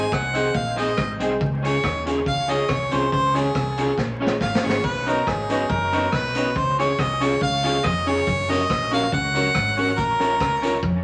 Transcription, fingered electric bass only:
0.12 0.48 C2 medium
0.55 0.91 A#1 medium
0.98 1.21 G#1 medium
1.21 1.38 C2 medium
1.41 1.77 C#2 loud
1.84 2.27 D#2 medium
2.27 2.63 C#2 medium
2.70 2.89 C2 medium
2.92 3.10 C2 medium
3.13 3.49 C#2 loud
3.55 3.92 C2 medium
3.98 4.35 A#1 loud
4.41 4.60 G#1 medium
4.64 4.81 G#1 medium
4.84 5.21 B1 loud
5.27 5.64 G#1 medium
5.70 6.06 F#1 medium
6.13 6.56 B1 medium
6.56 6.92 C#2 loud
6.99 7.35 C2 medium
7.41 7.78 C#2 loud
7.84 8.21 F1 medium
8.27 8.63 F#1 loud
8.70 9.06 A#1 medium
9.13 9.49 C#2 loud
9.55 9.98 G#1 loud
9.98 10.41 A#1 loud
10.41 10.83 C#2 medium
10.83 11.03 F2 medium

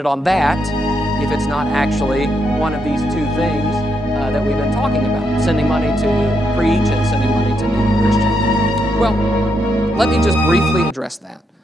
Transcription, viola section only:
0.27 0.70 B3 soft
0.27 0.70 D#4 soft
0.71 1.14 B3 soft
0.71 1.14 D#4 soft
1.15 1.58 B3 soft
1.15 1.58 D#4 soft
1.59 2.01 B3 soft
1.59 2.01 D#4 soft
2.03 2.43 B3 soft
2.03 2.43 D#4 soft
2.44 2.82 B3 soft
2.44 2.83 D#4 soft
2.83 3.22 B3 soft
2.83 3.22 D#4 soft
3.23 3.62 B3 soft
3.23 3.62 D#4 soft
3.64 4.03 B3 soft
3.64 4.03 D#4 soft
4.04 4.43 B3 soft
4.04 4.42 D#4 soft
4.43 4.82 B3 soft
4.43 4.82 D#4 soft
4.84 5.22 B3 soft
4.84 5.22 D#4 soft
5.23 5.59 B3 soft
5.23 5.59 E4 soft
5.60 5.98 B3 soft
5.60 5.98 E4 soft
5.99 6.36 B3 soft
5.99 6.37 E4 soft
6.38 6.77 B3 soft
6.38 6.78 E4 soft
6.79 7.18 B3 soft
6.79 7.18 E4 soft
7.19 7.59 B3 soft
7.19 7.58 E4 soft
7.60 7.98 A#3 soft
7.60 7.98 E4 soft
7.99 8.38 A#3 soft
7.99 8.38 E4 soft
8.39 8.77 A#3 soft
8.39 8.77 E4 soft
8.78 9.16 A#3 soft
8.78 9.16 E4 soft
9.17 9.55 A#3 soft
9.17 9.54 E4 soft
9.55 9.93 A#3 soft
9.55 9.94 E4 soft
9.95 10.32 A#3 medium
9.95 10.33 D#4 medium
10.34 10.73 A#3 soft
10.34 10.73 D#4 soft
10.74 10.90 A#3 medium
10.74 10.90 D#4 soft

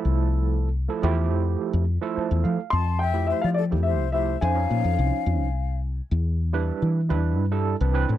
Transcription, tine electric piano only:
0.00 0.68 F3 medium
0.00 0.68 A3 medium
0.00 0.68 E4 medium
0.00 0.68 A4 loud
0.89 1.00 F3 medium
0.89 1.00 A3 medium
0.89 1.01 E4 medium
0.89 1.01 A4 medium
1.03 1.83 F3 medium
1.03 1.83 A3 medium
1.03 1.83 E4 medium
1.03 1.84 G4 loud
2.01 2.59 F3 medium
2.01 2.59 A3 medium
2.01 2.59 E4 medium
2.01 2.59 A4 medium
2.16 2.42 C5 medium
2.44 2.70 F5 medium
3.13 3.60 F3 medium
3.13 3.60 A3 medium
3.13 3.60 E4 medium
3.13 3.60 G4 medium
3.71 4.05 F3 medium
3.71 4.06 A3 medium
3.71 4.06 E4 medium
3.71 4.06 G4 medium
4.13 4.36 F3 medium
4.13 4.36 A3 medium
4.13 4.37 E4 medium
4.13 4.37 G4 medium
4.42 4.53 F3 medium
4.42 4.54 C#4 medium
4.42 4.54 D#4 medium
4.42 4.54 C5 medium
4.55 5.47 F3 medium
4.55 5.47 C#4 medium
4.55 5.48 D#4 medium
4.55 5.48 C#5 medium
6.53 6.99 G3 medium
6.53 6.99 D4 medium
6.53 6.99 E4 medium
6.53 7.00 B4 medium
7.09 7.44 G3 medium
7.09 7.44 D4 medium
7.09 7.44 E4 medium
7.09 7.44 B4 medium
7.51 7.75 G3 medium
7.51 7.75 D4 medium
7.51 7.75 E4 medium
7.51 7.75 A4 medium
7.80 7.92 E3 medium
7.80 7.92 C4 medium
7.80 7.92 D4 medium
7.80 7.92 B4 medium
7.93 8.18 E3 medium
7.93 8.18 C4 medium
7.93 8.18 D4 medium
7.93 8.18 B4 medium

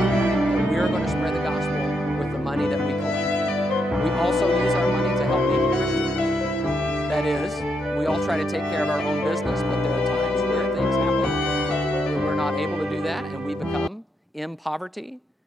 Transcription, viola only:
0.00 0.59 G3 medium
0.57 1.05 A3 medium
1.06 2.28 B3 medium
2.55 2.63 D4 medium
2.78 2.86 B3 medium
3.02 3.95 B3 soft
3.94 4.39 D4 medium
4.38 4.61 E4 medium
4.59 4.81 D4 medium
4.82 5.26 D4 medium
5.26 6.13 E4 medium
6.17 6.66 E4 soft
6.64 7.11 G4 soft
7.11 7.36 A4 soft
7.35 7.58 G4 soft
7.59 7.81 A4 medium
7.82 8.06 B4 soft
8.06 8.54 G4 soft
8.53 8.77 F#4 soft
8.76 9.00 G4 soft
8.99 9.44 A4 soft
9.44 9.89 G4 soft
9.89 10.33 G4 soft
10.34 10.78 G4 medium
10.80 11.25 E4 medium
11.23 11.71 G4 medium
11.70 12.16 F#4 medium
12.17 12.65 G4 soft
12.66 13.41 G4 soft
13.63 13.88 E4 medium

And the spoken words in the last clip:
That we are going to spread the gospel with the money that we collect. We also use our money to help needy Christians. That is, we all try to take care of our own business, but there are times where things happen where we're not able to do that and we become in poverty.